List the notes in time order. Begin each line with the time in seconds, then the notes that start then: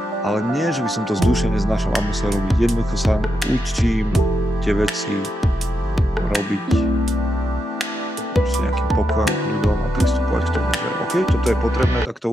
Already playing: F3 G3 C4 D4 F4 G4 C5
0.12 D5
0.49 F5
0.68 G5
0.86 A5
1.19 F1 F3 A3 E4, kick, closed hi-hat
1.24 G4 A4
1.95 finger snap, closed hi-hat
2.32 closed hi-hat
2.50 F1, kick
2.69 closed hi-hat
2.87 E1
3.05 F1, kick
3.24 cross-stick
3.42 finger snap, closed hi-hat
3.78 E1, kick
4.12 F1 F3 E4, kick, closed hi-hat
4.17 G4 A4
4.88 finger snap, closed hi-hat
5.25 closed hi-hat
5.43 E1, kick
5.61 closed hi-hat
5.80 G1
5.98 F1, kick
6.17 cross-stick
6.35 finger snap, closed hi-hat
6.68 B1 E3 A3 C4 D4, kick
6.73 E4 D5
7.08 closed hi-hat
7.81 finger snap, closed hi-hat
8.17 A4, closed hi-hat
8.36 C2 B4, kick
8.54 B5 D6, closed hi-hat
8.73 A4 G5 B5
8.90 D2 A5, kick
9.09 C5 E5, cross-stick
9.25 D3 E3 C4 E4 F#4 B4, finger snap, closed hi-hat
9.64 D1, kick
9.97 C2 B3 C4 G4, kick, closed hi-hat
10.02 E4 D5
10.37 E2
10.55 C2, cross-stick
10.74 finger snap, closed hi-hat
11.10 closed hi-hat
11.28 C2, kick
11.46 closed hi-hat, reverse cymbal
11.83 B1, kick
12.02 cross-stick